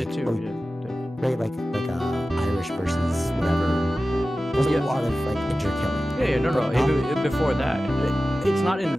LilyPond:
<<
  \new Staff \with { instrumentName = "Alto saxophone" } { \time 4/4 \key e \minor \tempo 4 = 107 r2. g'8 fis'16 e'16 | g'8 fis'16 e'16 d'8 e'8 d'4 g'8 fis'16 e'16 | g'8 fis'16 e'16 g'8 e'8 d'4 g'8 fis'16 e'16 | g'8 fis'16 e'16 d'8 e'8 d'4 g'8 r16 e'16 | }
  \new Staff \with { instrumentName = "Nylon-string guitar" } { \time 4/4 \key e \minor << { <b d' g'>8 r16 <b d' g'>8. <b d' g'>16 r16 <b d' g'>8 r16 <b d' g'>8. <b d' g'>8 | <b d' g'>8 r16 <b d' g'>8. <b d' g'>16 r16 <b d' g'>8 <b d' g'>8 r16 <b d' g'>8 <g b e'>16~ | <g b e'>8. <g b e'>8. <g b e'>16 r16 <g b e'>8 <g b e'>8 r16 <g b e'>8 <g b e'>16~ | <g b e'>8. <g b e'>8. <g b e'>16 r16 <g b e'>8 <g b e'>8. <g b e'>8 <fis a dis'>16 | } \\ { e4 b,4 e4 b,4 | e4 b,4 e4 b,4 | d4 d4 d4 d4 | c4 g,4 c4 g,4 | } >> }
  \new Staff \with { instrumentName = "Fingered electric bass" } { \clef bass \time 4/4 \key e \minor r1 | e,8 r8 e,8. b,,16 e,4 b,,8 r8 | d,8 r8 d,8. d,16 d,4 b,,8 r8 | c,8 r8 c,8. g,16 c,4 g,8 r8 | }
>>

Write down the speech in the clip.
like too. "Oh, yeah, right? Like like uh Irish versus whatever. There's a Yeah. lot of like interkilling. Yeah, yeah, no, no. not- Even i- before that, it, it's not in